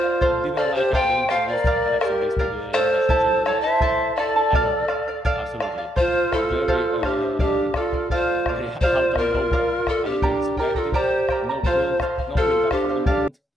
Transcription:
Already playing: quena F4, pan flute C5
0.03 charango D5 F5
0.21 charango A4 C5 F5, bombo low
0.57 quena A4, charango A4 C5 F5, pan flute D5, bombo rim
0.75 quena G4, pan flute C5, charango C5 F5
0.93 charango A4 C5 F5, quena C5, pan flute G5, bombo low
1.29 charango A4 C5 F5, quena C5, pan flute F5, bombo rim
1.48 quena C5, charango C5 F5, pan flute D5
1.53 quena A#4
1.64 charango A#4 D5 F5, bombo low
2.00 quena A4, pan flute A#4, charango A#4 D5 F5, bombo rim
2.05 quena G4
2.21 charango D5 F5
2.37 charango A#4 D5 F5, bombo low
2.73 quena A4, charango A#4 D5 F5, pan flute C5, bombo rim
2.92 charango D5 F5
3.09 charango E4 A4 E5 A5, bombo low
3.45 charango E4 A4 E5 A5, quena A4, pan flute C#5, bombo rim
3.61 charango A4 A5, quena C5, pan flute E5
3.65 charango E4
3.81 charango E4 A4 E5 A5, bombo low
4.16 charango E4 A4 E5 A5, quena A4, pan flute D5, bombo rim
4.36 charango E4 A4 A5
4.53 charango A4 D5 F5, bombo low
4.88 charango A4 D5 F5, bombo rim
5.08 charango D5 F5
5.25 charango A4 D5 F5, bombo low
5.60 charango A4 D5 F5, bombo rim
5.78 charango D5 F5
5.96 charango A4 C5 F5, pan flute C5, bombo low
6.00 quena F4
6.32 quena F4, charango A4 C5 F5, pan flute A4, bombo rim, bombo low
6.50 charango C5 F5, bombo low
6.68 charango A4 C5 F5, bombo low
7.03 quena D4, pan flute G4, charango A4 C5 F5, bombo rim, bombo low
7.22 charango C5 F5
7.39 quena D4, pan flute G4, charango A4 D5 F5, bombo low
7.74 charango A4 D5 F5, pan flute A4, bombo rim, bombo low
7.78 quena F4
7.93 charango D5 F5, bombo low
8.10 quena F4, charango A4 D5 F5, pan flute C5, bombo low
8.46 charango A4 D5 F5, bombo rim, bombo low
8.66 charango D5 F5
8.81 quena G4, charango A#4 D5 F5, pan flute C5, bombo low
8.87 quena F4
9.16 quena F4, pan flute A#4, charango A#4 D5, bombo rim, bombo low
9.20 charango F5
9.34 charango D5 F5, bombo low
9.51 charango A#4 D5 F5, bombo low
9.87 quena F4, pan flute A4, charango A#4 D5 F5, bombo rim, bombo low
10.05 quena D4, pan flute G4, charango D5 F5
10.22 charango G4 A#4 D5 G5 A#5, bombo low
10.57 quena G4, charango A#4 D5 G5 A#5, pan flute A#4, bombo low
10.75 quena F4, pan flute A4, charango A#4 D5 A#5, bombo low
10.92 charango G4 A#4 D5 G5 A#5, pan flute C5, bombo low
10.97 quena G4
11.29 charango A#4 D5 G5 A#5, bombo rim, bombo low
11.49 charango A#4 D5 A#5
11.63 quena F4, charango A4 C5 F5, pan flute C5, bombo low
12.00 charango A4 C5 F5, bombo rim, bombo low
12.18 charango C5 F5, bombo low
12.35 quena G4, charango A4 C5 F5, pan flute A4, bombo low
12.43 quena F4
12.71 quena D4, pan flute G4, charango A4 C5 F5, bombo rim, bombo low
12.89 charango C5 F5
13.06 quena D4, pan flute G4, charango A4 D5 F5, bombo low

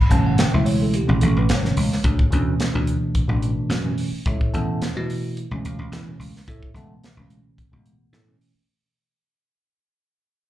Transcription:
0.00 tine electric piano B5
0.10 slap bass G1, tine electric piano B2 E3 A3 C#4 A5, closed hi-hat
0.26 tine electric piano F#5
0.38 tine electric piano G5, snare, closed hi-hat
0.53 slap bass C#2, tine electric piano B2 E3 A3 E4 E5
0.65 tine electric piano C#5, open hi-hat
0.82 tine electric piano A4
0.94 tine electric piano G4, closed hi-hat
1.07 slap bass A1, tine electric piano B2 E3 A3 C#4
1.11 tine electric piano G#4
1.21 slap bass A1, tine electric piano A4, closed hi-hat
1.37 slap bass A1, tine electric piano B4
1.49 slap bass G1, tine electric piano C#5, snare, closed hi-hat
1.63 tine electric piano B2 E3 A3 C#4, snare
1.77 slap bass C#2, open hi-hat
1.92 tine electric piano A3 B3, snare
2.04 slap bass D2, kick, closed hi-hat
2.19 kick
2.31 slap bass D2, tine electric piano B2 E3 A3 C#4, closed hi-hat
2.60 snare, closed hi-hat
2.73 slap bass D2, tine electric piano B2 E3 A3 D4
2.87 closed hi-hat
3.15 kick, closed hi-hat
3.28 slap bass A1, tine electric piano B2 E3 A3 D4
3.42 closed hi-hat
3.57 muted slap bass stroke
3.69 slap bass F#2, snare, closed hi-hat
3.84 tine electric piano B2 E3 A3 C#4
3.98 open hi-hat
4.12 tine electric piano A3 C#4, muted slap bass stroke
4.26 slap bass C#2, tine electric piano E4 A4 C#5 E5, kick, closed hi-hat
4.41 muted slap bass stroke, kick
4.53 slap bass E2, tine electric piano B2 E3 A3 C#4 A4 E5 F#5 A5, closed hi-hat
4.82 snare, closed hi-hat
4.96 tine electric piano B2 E3 A3 E4, slap bass B2
5.10 open hi-hat
5.37 closed hi-hat
5.51 slap bass C#2, tine electric piano B2 E3 A3 C#4
5.65 slap bass C#2, closed hi-hat
5.79 slap bass C#2
5.92 slap bass E2, snare, closed hi-hat
6.07 tine electric piano B2 E3 A3 C#4
6.19 slap bass C#2, open hi-hat
6.36 tine electric piano E4, snare
6.48 slap bass A2, tine electric piano E4 A4 C#5 E5, kick, closed hi-hat
6.63 kick
6.74 slap bass C#2, tine electric piano B2 E3 A3 B3 A4 E5 F#5 A5, closed hi-hat
7.04 snare, closed hi-hat
7.16 slap bass C#2, tine electric piano B2 E3 A3 C#4
7.30 closed hi-hat
7.58 kick, closed hi-hat
7.72 slap bass C#2, tine electric piano B2 E3 A3 B3
7.86 closed hi-hat
8.13 slap bass A2, snare, closed hi-hat
8.27 tine electric piano B2 E3 A3 C#4
8.41 open hi-hat
8.55 muted slap bass stroke

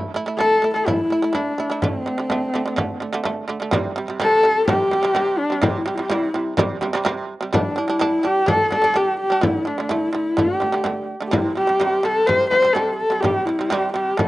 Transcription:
Already playing: shamisen E4
0.14 shamisen A3 E4, frame drum
0.26 shamisen A3 E4
0.38 shamisen A3 E4, horsehead fiddle A4, frame drum
0.62 shamisen A3 E4, frame drum
0.74 shamisen A3 E4, horsehead fiddle A4
0.86 shamisen A3 E4, horsehead fiddle E4, frame drum
1.10 shamisen A3 E4
1.22 shamisen A3 E4
1.33 shamisen A3 E4, horsehead fiddle D4, frame drum
1.58 shamisen A3 E4, frame drum
1.70 shamisen A3 E4
1.82 shamisen D3 A3, horsehead fiddle C4, frame drum
2.06 shamisen D3 A3, frame drum
2.18 shamisen D3 A3
2.30 shamisen D3 A3, frame drum
2.54 shamisen D3 A3, frame drum
2.66 shamisen D3 A3
2.76 shamisen D3 A3, frame drum
3.00 shamisen D3 A3
3.13 shamisen D3 A3
3.24 shamisen D3 A3, frame drum
3.48 shamisen D3 A3, frame drum
3.60 shamisen D3 A3
3.71 shamisen C3 G3, frame drum
3.96 shamisen C3 G3
4.08 shamisen C3 G3, frame drum
4.20 shamisen C3 G3, horsehead fiddle A4, frame drum
4.43 shamisen C3 G3, frame drum
4.68 shamisen C3 G3, horsehead fiddle G4, frame drum
4.91 shamisen C3 G3, frame drum
5.03 shamisen C3 G3, frame drum
5.15 shamisen C3 G3, frame drum
5.39 horsehead fiddle D4
5.50 shamisen C3 G3
5.62 shamisen C3 G3, horsehead fiddle E4, frame drum
5.70 horsehead fiddle G4
5.78 horsehead fiddle E4
5.86 shamisen C3 G3, horsehead fiddle G4
5.95 shamisen C3, horsehead fiddle E4, frame drum
5.99 shamisen G3, horsehead fiddle G4
6.10 shamisen C3 G3, horsehead fiddle E4, frame drum
6.34 shamisen C3 G3, frame drum
6.57 shamisen C3 G3, frame drum
6.81 shamisen C3 G3, frame drum
6.93 shamisen C3 G3, frame drum
7.05 shamisen C3 G3, frame drum
7.41 shamisen C3 G3
7.53 shamisen G3 D4, horsehead fiddle D4, frame drum
7.76 shamisen G3 D4, horsehead fiddle E4
7.88 shamisen G3 D4, frame drum
7.99 shamisen G3 D4, frame drum
8.23 shamisen G3 D4, horsehead fiddle G4, frame drum
8.46 shamisen G3 D4, horsehead fiddle A4, frame drum
8.71 shamisen G3 D4, horsehead fiddle A4, frame drum
8.82 shamisen G3 D4, frame drum
8.94 shamisen G3 D4, horsehead fiddle G4, frame drum
9.20 horsehead fiddle G4
9.30 shamisen G3 D4
9.41 shamisen D3 A3, horsehead fiddle E4, frame drum
9.65 shamisen D3 A3, horsehead fiddle D4
9.78 shamisen D3 A3, frame drum
9.89 shamisen D3 A3, horsehead fiddle E4, frame drum
10.13 shamisen D3 A3, horsehead fiddle E4, frame drum
10.37 shamisen D3 A3, horsehead fiddle G4, frame drum
10.60 shamisen D3 A3, frame drum
10.72 shamisen D3 A3, frame drum
10.84 shamisen D3 A3, frame drum
11.21 shamisen D3 A3
11.27 horsehead fiddle G4
11.31 shamisen C3 G3, horsehead fiddle E4, frame drum
11.55 shamisen C3 G3, horsehead fiddle G4
11.67 shamisen C3 G3, frame drum
11.80 shamisen C3 G3, frame drum
12.03 shamisen C3 G3, horsehead fiddle A4, frame drum
12.26 shamisen C3 G3, horsehead fiddle C5, frame drum
12.50 shamisen C3 G3, horsehead fiddle C5, frame drum
12.62 shamisen C3 G3, frame drum
12.74 shamisen C3 G3, horsehead fiddle A4, frame drum
12.97 horsehead fiddle A4
13.10 shamisen C3 G3
13.21 shamisen C3 G3, horsehead fiddle G4, frame drum
13.46 shamisen C3 G3, horsehead fiddle E4
13.59 shamisen C3 G3, frame drum
13.70 shamisen C3 G3, horsehead fiddle G4, frame drum
13.93 shamisen C3 G3, horsehead fiddle G4, frame drum
14.17 shamisen C3 G3, horsehead fiddle A4, frame drum

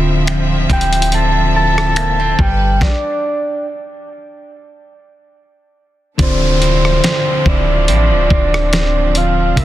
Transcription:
Already playing: 808-style bass D1, tine electric piano D3 C4 F4 E5, string section D3 F3 C4 E5, clean electric guitar D3 F3 C4 E4
0.27 clean electric guitar F3, finger snap, closed hi-hat
0.70 808-style bass D1, clean electric guitar F3 C4 E4, soft synth lead G5, kick, closed hi-hat
0.81 closed hi-hat
0.93 closed hi-hat
1.02 closed hi-hat
1.12 clean electric guitar C4, soft synth lead A5, closed hi-hat
1.54 clean electric guitar E4, soft synth lead A5
1.78 cross-stick
1.96 clean electric guitar A#3, finger snap, closed hi-hat
2.20 clean electric guitar C4
2.39 808-style bass G1, clean electric guitar G3, string section G3 A4 B4, soft synth lead G5, kick
2.81 soft synth lead D5, kick, snare
6.18 808-style bass D1, tine electric piano D3 C4 F4 D5, string section D3 F3 C4 D4, clean electric guitar D3, kick, closed hi-hat, downlifter
6.22 soft synth lead C5
6.62 clean electric guitar F3 C4 E4, closed hi-hat
6.85 cross-stick
7.04 clean electric guitar C4, snare, closed hi-hat
7.46 808-style bass D1, clean electric guitar E4, soft synth lead D5, kick
7.88 808-style bass A1, clean electric guitar F3 C4 E4, closed hi-hat
8.11 808-style bass D1
8.30 808-style bass D1, clean electric guitar C4, kick
8.54 cross-stick
8.73 clean electric guitar F3 C4, snare, closed hi-hat
9.15 soft synth lead F5, closed hi-hat
9.56 808-style bass C2, tine electric piano C3 C4 A#4 E5, clean electric guitar C3, string section C3 A#4, soft synth lead E5, kick, closed hi-hat

